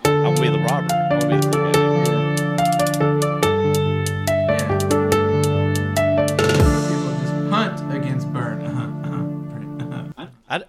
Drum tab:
CC |------------------------------------------------------------------------------------------------|------------------------------------------------------------------------------------------------|------------------------------------------------------------------------------------------------|------------------------------------------------------------------------------------x-----------|
HH |x-----------------x-----------------x-----------x-----------------x-----------x-----x-----------|x-----------------x-----------------x-----------x---x---x---x---x---x---------------x-----------|x-----------------x-----------------x-----------x-----------------x-----------x-----x-----------|x-----------------x-----------------x-----------x-----------------x-----------------------------|
SD |------------------------------------------------------------------------------------------------|------------------------------------------------------------------------------------------------|------------------------------------------------------------------------------------------------|------------------------------------------------------------------------o--o--o--o--------------|
BD |------------------------------------------------------------------------------------------------|------------------------------------------------------------------------------------------------|------------------------------------------------------------------------------------------------|------------------------------------------------------------------------------------o-----------|

CC |------------------------------------------------------------------------------------------------|------------------------------------------------------------------------------------------------|
HH |------------------------------------------------------------------------------------------------|------------------------------------------------------------------------------------------------|
SD |------------------------------------------------------------------------------------------------|------------------------------------------------------------------------------------------------|
BD |------------------------------------------------------------------------------------------------|------------------------------------------------------------------------------------------------|